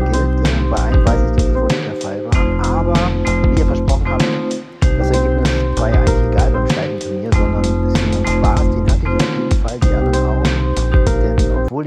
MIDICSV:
0, 0, Header, 1, 5, 480
1, 0, Start_track
1, 0, Tempo, 625000
1, 1783, Time_signature, 4, 2, 24, 8
1, 8974, End_track
2, 0, Start_track
2, 0, Title_t, "Vibraphone"
2, 0, Program_c, 0, 11
2, 0, Note_on_c, 0, 63, 97
2, 0, Note_on_c, 0, 67, 79
2, 0, Note_on_c, 0, 72, 104
2, 640, Note_off_c, 0, 63, 0
2, 643, Note_off_c, 0, 67, 0
2, 645, Note_off_c, 0, 72, 0
2, 705, Note_on_c, 0, 63, 90
2, 711, Note_on_c, 0, 67, 83
2, 716, Note_on_c, 0, 72, 93
2, 1701, Note_off_c, 0, 63, 0
2, 1704, Note_off_c, 0, 67, 0
2, 1706, Note_off_c, 0, 72, 0
2, 1799, Note_on_c, 0, 57, 88
2, 1802, Note_on_c, 0, 60, 86
2, 1804, Note_on_c, 0, 63, 86
2, 1807, Note_on_c, 0, 65, 87
2, 1810, Note_on_c, 0, 72, 100
2, 2460, Note_off_c, 0, 57, 0
2, 2462, Note_off_c, 0, 60, 0
2, 2463, Note_off_c, 0, 63, 0
2, 2464, Note_off_c, 0, 65, 0
2, 2466, Note_off_c, 0, 72, 0
2, 2493, Note_on_c, 0, 57, 98
2, 2496, Note_on_c, 0, 60, 79
2, 2498, Note_on_c, 0, 63, 82
2, 2501, Note_on_c, 0, 65, 82
2, 2504, Note_on_c, 0, 72, 106
2, 2944, Note_off_c, 0, 57, 0
2, 2946, Note_off_c, 0, 60, 0
2, 2947, Note_off_c, 0, 63, 0
2, 2948, Note_off_c, 0, 65, 0
2, 2950, Note_off_c, 0, 72, 0
2, 3114, Note_on_c, 0, 57, 86
2, 3116, Note_on_c, 0, 60, 84
2, 3119, Note_on_c, 0, 63, 80
2, 3122, Note_on_c, 0, 65, 85
2, 3124, Note_on_c, 0, 72, 100
2, 3436, Note_off_c, 0, 57, 0
2, 3437, Note_off_c, 0, 60, 0
2, 3439, Note_off_c, 0, 63, 0
2, 3440, Note_off_c, 0, 65, 0
2, 3441, Note_off_c, 0, 72, 0
2, 3698, Note_on_c, 0, 63, 100
2, 3703, Note_on_c, 0, 67, 83
2, 3709, Note_on_c, 0, 72, 107
2, 4480, Note_off_c, 0, 63, 0
2, 4482, Note_off_c, 0, 67, 0
2, 4485, Note_off_c, 0, 72, 0
2, 4546, Note_on_c, 0, 63, 91
2, 4551, Note_on_c, 0, 67, 89
2, 4557, Note_on_c, 0, 72, 96
2, 5541, Note_off_c, 0, 63, 0
2, 5544, Note_off_c, 0, 67, 0
2, 5547, Note_off_c, 0, 72, 0
2, 5638, Note_on_c, 0, 57, 89
2, 5641, Note_on_c, 0, 60, 86
2, 5644, Note_on_c, 0, 63, 87
2, 5647, Note_on_c, 0, 65, 82
2, 5649, Note_on_c, 0, 72, 98
2, 6300, Note_off_c, 0, 57, 0
2, 6301, Note_off_c, 0, 60, 0
2, 6303, Note_off_c, 0, 63, 0
2, 6304, Note_off_c, 0, 65, 0
2, 6305, Note_off_c, 0, 72, 0
2, 6332, Note_on_c, 0, 57, 97
2, 6335, Note_on_c, 0, 60, 77
2, 6338, Note_on_c, 0, 63, 85
2, 6341, Note_on_c, 0, 65, 85
2, 6344, Note_on_c, 0, 72, 101
2, 6784, Note_off_c, 0, 57, 0
2, 6785, Note_off_c, 0, 60, 0
2, 6787, Note_off_c, 0, 63, 0
2, 6788, Note_off_c, 0, 65, 0
2, 6790, Note_off_c, 0, 72, 0
2, 6953, Note_on_c, 0, 57, 82
2, 6956, Note_on_c, 0, 60, 86
2, 6958, Note_on_c, 0, 63, 81
2, 6962, Note_on_c, 0, 65, 84
2, 6964, Note_on_c, 0, 72, 98
2, 7276, Note_off_c, 0, 57, 0
2, 7277, Note_off_c, 0, 60, 0
2, 7278, Note_off_c, 0, 63, 0
2, 7280, Note_off_c, 0, 65, 0
2, 7281, Note_off_c, 0, 72, 0
2, 7537, Note_on_c, 0, 63, 98
2, 7542, Note_on_c, 0, 67, 83
2, 7547, Note_on_c, 0, 72, 109
2, 8319, Note_off_c, 0, 63, 0
2, 8322, Note_off_c, 0, 67, 0
2, 8324, Note_off_c, 0, 72, 0
2, 8385, Note_on_c, 0, 63, 89
2, 8391, Note_on_c, 0, 67, 89
2, 8397, Note_on_c, 0, 72, 97
2, 8974, Note_off_c, 0, 63, 0
2, 8974, Note_off_c, 0, 67, 0
2, 8974, Note_off_c, 0, 72, 0
2, 8974, End_track
3, 0, Start_track
3, 0, Title_t, "Upright piano"
3, 0, Program_c, 1, 0
3, 9, Note_on_c, 1, 67, 73
3, 15, Note_on_c, 1, 55, 61
3, 99, Note_off_c, 1, 67, 0
3, 102, Note_off_c, 1, 55, 0
3, 102, Note_on_c, 1, 72, 82
3, 108, Note_on_c, 1, 60, 64
3, 792, Note_off_c, 1, 72, 0
3, 795, Note_off_c, 1, 60, 0
3, 818, Note_on_c, 1, 70, 80
3, 824, Note_on_c, 1, 58, 63
3, 1172, Note_off_c, 1, 70, 0
3, 1176, Note_off_c, 1, 58, 0
3, 1190, Note_on_c, 1, 72, 68
3, 1196, Note_on_c, 1, 60, 57
3, 1289, Note_off_c, 1, 72, 0
3, 1292, Note_off_c, 1, 60, 0
3, 3843, Note_on_c, 1, 67, 68
3, 3849, Note_on_c, 1, 55, 57
3, 3936, Note_off_c, 1, 67, 0
3, 3939, Note_off_c, 1, 55, 0
3, 3943, Note_on_c, 1, 72, 83
3, 3949, Note_on_c, 1, 60, 69
3, 4632, Note_off_c, 1, 72, 0
3, 4635, Note_off_c, 1, 60, 0
3, 4665, Note_on_c, 1, 70, 82
3, 4671, Note_on_c, 1, 58, 63
3, 5016, Note_off_c, 1, 70, 0
3, 5019, Note_off_c, 1, 58, 0
3, 5025, Note_on_c, 1, 72, 76
3, 5031, Note_on_c, 1, 60, 61
3, 5126, Note_off_c, 1, 72, 0
3, 5129, Note_off_c, 1, 60, 0
3, 7688, Note_on_c, 1, 67, 73
3, 7694, Note_on_c, 1, 55, 59
3, 7779, Note_off_c, 1, 67, 0
3, 7780, Note_on_c, 1, 72, 80
3, 7782, Note_off_c, 1, 55, 0
3, 7787, Note_on_c, 1, 60, 65
3, 8471, Note_off_c, 1, 72, 0
3, 8474, Note_off_c, 1, 60, 0
3, 8498, Note_on_c, 1, 70, 79
3, 8504, Note_on_c, 1, 58, 61
3, 8852, Note_off_c, 1, 70, 0
3, 8855, Note_off_c, 1, 58, 0
3, 8870, Note_on_c, 1, 72, 69
3, 8876, Note_on_c, 1, 60, 57
3, 8969, Note_off_c, 1, 72, 0
3, 8972, Note_off_c, 1, 60, 0
3, 8974, End_track
4, 0, Start_track
4, 0, Title_t, "Fingered electric bass"
4, 0, Program_c, 2, 33
4, 0, Note_on_c, 2, 36, 104
4, 554, Note_off_c, 2, 36, 0
4, 590, Note_on_c, 2, 34, 84
4, 1276, Note_off_c, 2, 34, 0
4, 1787, Note_on_c, 2, 29, 97
4, 2475, Note_off_c, 2, 29, 0
4, 2509, Note_on_c, 2, 29, 92
4, 3195, Note_off_c, 2, 29, 0
4, 3707, Note_on_c, 2, 36, 101
4, 4394, Note_off_c, 2, 36, 0
4, 4429, Note_on_c, 2, 34, 90
4, 5115, Note_off_c, 2, 34, 0
4, 5627, Note_on_c, 2, 29, 100
4, 6314, Note_off_c, 2, 29, 0
4, 6348, Note_on_c, 2, 29, 90
4, 7035, Note_off_c, 2, 29, 0
4, 7546, Note_on_c, 2, 36, 104
4, 8234, Note_off_c, 2, 36, 0
4, 8269, Note_on_c, 2, 34, 87
4, 8955, Note_off_c, 2, 34, 0
4, 8974, End_track
5, 0, Start_track
5, 0, Title_t, "Drums"
5, 104, Note_on_c, 9, 42, 80
5, 181, Note_off_c, 9, 42, 0
5, 345, Note_on_c, 9, 38, 116
5, 350, Note_on_c, 9, 42, 92
5, 421, Note_off_c, 9, 38, 0
5, 427, Note_off_c, 9, 42, 0
5, 589, Note_on_c, 9, 42, 81
5, 666, Note_off_c, 9, 42, 0
5, 721, Note_on_c, 9, 36, 100
5, 798, Note_off_c, 9, 36, 0
5, 820, Note_on_c, 9, 36, 102
5, 820, Note_on_c, 9, 42, 90
5, 897, Note_off_c, 9, 36, 0
5, 897, Note_off_c, 9, 42, 0
5, 1059, Note_on_c, 9, 36, 83
5, 1069, Note_on_c, 9, 42, 71
5, 1136, Note_off_c, 9, 36, 0
5, 1146, Note_off_c, 9, 42, 0
5, 1302, Note_on_c, 9, 42, 90
5, 1306, Note_on_c, 9, 38, 111
5, 1379, Note_off_c, 9, 42, 0
5, 1383, Note_off_c, 9, 38, 0
5, 1543, Note_on_c, 9, 42, 68
5, 1619, Note_off_c, 9, 42, 0
5, 1784, Note_on_c, 9, 36, 119
5, 1785, Note_on_c, 9, 42, 100
5, 1861, Note_off_c, 9, 36, 0
5, 1862, Note_off_c, 9, 42, 0
5, 2026, Note_on_c, 9, 42, 76
5, 2103, Note_off_c, 9, 42, 0
5, 2266, Note_on_c, 9, 38, 112
5, 2272, Note_on_c, 9, 42, 92
5, 2343, Note_off_c, 9, 38, 0
5, 2348, Note_off_c, 9, 42, 0
5, 2510, Note_on_c, 9, 42, 83
5, 2586, Note_off_c, 9, 42, 0
5, 2642, Note_on_c, 9, 36, 102
5, 2718, Note_off_c, 9, 36, 0
5, 2740, Note_on_c, 9, 36, 106
5, 2740, Note_on_c, 9, 42, 90
5, 2817, Note_off_c, 9, 36, 0
5, 2817, Note_off_c, 9, 42, 0
5, 2979, Note_on_c, 9, 36, 89
5, 2989, Note_on_c, 9, 42, 75
5, 3056, Note_off_c, 9, 36, 0
5, 3066, Note_off_c, 9, 42, 0
5, 3222, Note_on_c, 9, 42, 88
5, 3226, Note_on_c, 9, 38, 111
5, 3299, Note_off_c, 9, 42, 0
5, 3303, Note_off_c, 9, 38, 0
5, 3463, Note_on_c, 9, 42, 68
5, 3539, Note_off_c, 9, 42, 0
5, 3704, Note_on_c, 9, 36, 116
5, 3705, Note_on_c, 9, 42, 102
5, 3781, Note_off_c, 9, 36, 0
5, 3781, Note_off_c, 9, 42, 0
5, 3945, Note_on_c, 9, 42, 79
5, 4022, Note_off_c, 9, 42, 0
5, 4185, Note_on_c, 9, 38, 113
5, 4191, Note_on_c, 9, 42, 92
5, 4262, Note_off_c, 9, 38, 0
5, 4268, Note_off_c, 9, 42, 0
5, 4430, Note_on_c, 9, 42, 85
5, 4506, Note_off_c, 9, 42, 0
5, 4562, Note_on_c, 9, 36, 103
5, 4638, Note_off_c, 9, 36, 0
5, 4660, Note_on_c, 9, 36, 106
5, 4661, Note_on_c, 9, 42, 89
5, 4737, Note_off_c, 9, 36, 0
5, 4737, Note_off_c, 9, 42, 0
5, 4899, Note_on_c, 9, 36, 84
5, 4910, Note_on_c, 9, 42, 70
5, 4976, Note_off_c, 9, 36, 0
5, 4987, Note_off_c, 9, 42, 0
5, 5143, Note_on_c, 9, 42, 89
5, 5146, Note_on_c, 9, 38, 112
5, 5219, Note_off_c, 9, 42, 0
5, 5223, Note_off_c, 9, 38, 0
5, 5382, Note_on_c, 9, 42, 66
5, 5459, Note_off_c, 9, 42, 0
5, 5624, Note_on_c, 9, 36, 118
5, 5625, Note_on_c, 9, 42, 99
5, 5701, Note_off_c, 9, 36, 0
5, 5701, Note_off_c, 9, 42, 0
5, 5865, Note_on_c, 9, 42, 77
5, 5942, Note_off_c, 9, 42, 0
5, 6106, Note_on_c, 9, 38, 115
5, 6111, Note_on_c, 9, 42, 91
5, 6183, Note_off_c, 9, 38, 0
5, 6188, Note_off_c, 9, 42, 0
5, 6239, Note_on_c, 9, 42, 54
5, 6316, Note_off_c, 9, 42, 0
5, 6349, Note_on_c, 9, 42, 84
5, 6426, Note_off_c, 9, 42, 0
5, 6481, Note_on_c, 9, 36, 105
5, 6486, Note_on_c, 9, 42, 48
5, 6558, Note_off_c, 9, 36, 0
5, 6563, Note_off_c, 9, 42, 0
5, 6579, Note_on_c, 9, 42, 92
5, 6580, Note_on_c, 9, 36, 106
5, 6656, Note_off_c, 9, 36, 0
5, 6656, Note_off_c, 9, 42, 0
5, 6818, Note_on_c, 9, 36, 84
5, 6828, Note_on_c, 9, 42, 73
5, 6895, Note_off_c, 9, 36, 0
5, 6904, Note_off_c, 9, 42, 0
5, 7061, Note_on_c, 9, 42, 88
5, 7065, Note_on_c, 9, 38, 108
5, 7138, Note_off_c, 9, 42, 0
5, 7142, Note_off_c, 9, 38, 0
5, 7301, Note_on_c, 9, 42, 69
5, 7306, Note_on_c, 9, 36, 96
5, 7378, Note_off_c, 9, 42, 0
5, 7383, Note_off_c, 9, 36, 0
5, 7435, Note_on_c, 9, 42, 54
5, 7512, Note_off_c, 9, 42, 0
5, 7544, Note_on_c, 9, 36, 119
5, 7544, Note_on_c, 9, 42, 98
5, 7620, Note_off_c, 9, 36, 0
5, 7621, Note_off_c, 9, 42, 0
5, 7784, Note_on_c, 9, 42, 76
5, 7860, Note_off_c, 9, 42, 0
5, 8024, Note_on_c, 9, 38, 114
5, 8030, Note_on_c, 9, 42, 92
5, 8101, Note_off_c, 9, 38, 0
5, 8106, Note_off_c, 9, 42, 0
5, 8269, Note_on_c, 9, 42, 82
5, 8345, Note_off_c, 9, 42, 0
5, 8401, Note_on_c, 9, 36, 101
5, 8478, Note_off_c, 9, 36, 0
5, 8499, Note_on_c, 9, 42, 91
5, 8500, Note_on_c, 9, 36, 106
5, 8576, Note_off_c, 9, 42, 0
5, 8577, Note_off_c, 9, 36, 0
5, 8739, Note_on_c, 9, 36, 85
5, 8748, Note_on_c, 9, 42, 72
5, 8816, Note_off_c, 9, 36, 0
5, 8825, Note_off_c, 9, 42, 0
5, 8974, End_track
0, 0, End_of_file